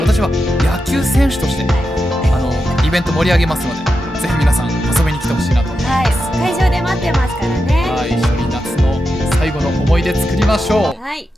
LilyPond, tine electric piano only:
\new Staff \with { instrumentName = "Tine electric piano" } { \time 4/4 \key f \major \tempo 4 = 110 <f a c' a' e''>8. <f a c' e' c''>16 r8 <f a c' e' c''>16 r8 <f a c' a'>8. <f a c' e' a'>16 <f a c' e' a'>8 <f a c' e' c''>16 | <f a c' a' e''>8. <f a c' e' c''>16 r8 <f a c' e' c''>16 r8 <f a c' a'>8. <f a c' e' a'>16 <f a bes d' a'>8 <f a bes d' bes'>16 | <f bes d' a''>8. <f a bes d' bes'>16 r8 <f a bes d' bes'>16 r8 <f bes d'>8. <f a bes d' a'>16 <f a bes d' a'>8 <f a bes d' bes'>16 | <f bes d' a''>8. <f a bes d' bes'>16 r8 <f a bes d' bes'>16 r8 <f a bes d' a'>8 <f a bes d' a'>8 <f a bes d' bes'>16 r16 <f a bes d' c''>16 |
<f a c' a' e''>8. <f a c' e' c''>16 r8 <f a c' e' c''>16 r8 <f a c' a'>8. <f a c' e' a'>16 <f a c' e' a'>8 <f a c' e' c''>16 | }